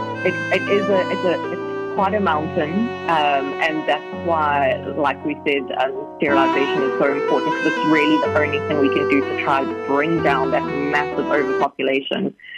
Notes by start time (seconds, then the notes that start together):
Already playing: A2 E3 C4 D4 E4 B4
0.17 C5
0.24 E3
0.57 C4
0.67 D5
0.91 D4 B4
1.25 E4
1.44 G4
1.61 D4
1.97 F#2 F#4
2.33 C#3
2.69 C#4
3.04 D#4
3.40 F#4
3.75 D#4
4.12 F#2
4.49 C#3
4.85 C#4
5.21 D#4
5.58 F#4
5.95 D#4
6.28 C2 E4
6.53 F#4
6.77 B3 G4
7.05 A4
7.28 E4 B4
7.52 C5
7.76 B3 B4
8.25 G2 A4
8.72 B3 G4
9.21 E4 F#4
9.46 E4
9.69 B3 A4
10.16 E2 G4
10.44 E4
10.63 B3
10.68 F#4
11.11 D4 E4
11.37 G4
11.59 B3 F#4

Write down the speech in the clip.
it, it is a, it's a, it's quite a mountain. Um, and that's why, like we said, um, sterilization is so important because it's really the only thing we can do to try and bring down that massive overpopulation